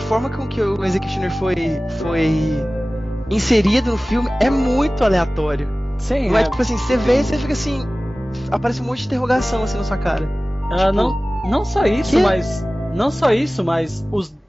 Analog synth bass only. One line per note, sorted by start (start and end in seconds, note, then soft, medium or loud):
0.00 1.58 G1 loud
1.63 1.99 A#1 medium
2.04 3.22 A1 loud
3.26 4.03 C2 medium
4.08 4.44 G#1 medium
4.48 6.48 G1 loud
6.53 6.89 A#1 medium
6.93 8.11 A1 loud
8.16 8.93 C2 medium
8.98 9.34 G#1 medium
9.39 11.38 G1 loud
11.43 11.79 A#1 medium
11.84 13.01 A1 loud
13.06 13.83 C2 medium
13.88 14.22 G#1 medium